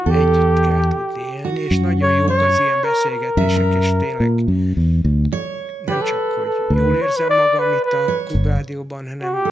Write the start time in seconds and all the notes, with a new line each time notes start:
Already playing: F#4
0.06 E2 A4
0.10 G4
1.45 F#4
1.71 F#2
2.02 C#5
2.28 C#5
2.84 A#4
3.11 A#4
3.37 F#2 E5
3.56 A#5
4.20 A#2
4.48 F#2
4.77 E2
5.05 D2
5.32 C#5
5.88 G4 B4
6.02 A4
6.46 A4
6.70 D2 B4
7.02 C#5
7.16 B4
7.30 D5
7.59 B4
7.84 B4
8.08 C#5
8.35 G1
9.22 F#4
9.34 G4
9.45 A4